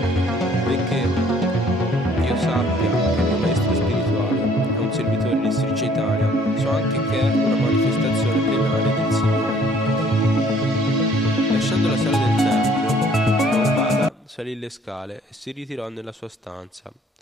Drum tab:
SH |----------------|----------------|----------------|----------------|
T1 |----------------|----------------|----------------|----------------|

SH |----------------|----------------|x-xxx-xxxxxxxxxx|
T1 |----------------|----------------|----o----o----o-|